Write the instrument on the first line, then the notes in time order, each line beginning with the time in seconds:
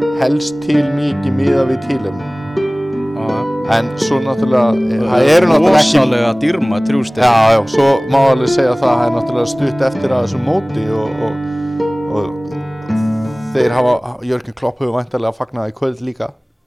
nylon-string guitar
Already playing: D2 D3 D4
0.01 A#4
0.73 D3 D4
1.10 G2
1.46 D3 F4
1.83 B3
2.19 D3
2.57 G4
2.93 B3
3.29 B4
3.64 D3
4.01 A2 A4
4.37 A3
4.73 G4
5.11 A3 F4
5.48 E4
5.87 C#4
6.24 C#4
6.60 A3
6.98 D2
7.36 D3
7.74 A4
8.10 D3
8.47 F4
8.85 E4
9.23 D4
9.59 D3
9.95 G2 D3 D4
10.31 D3
10.69 D3
11.05 D3
11.80 A#4
12.51 D3
12.89 A2
13.25 D3
13.60 A4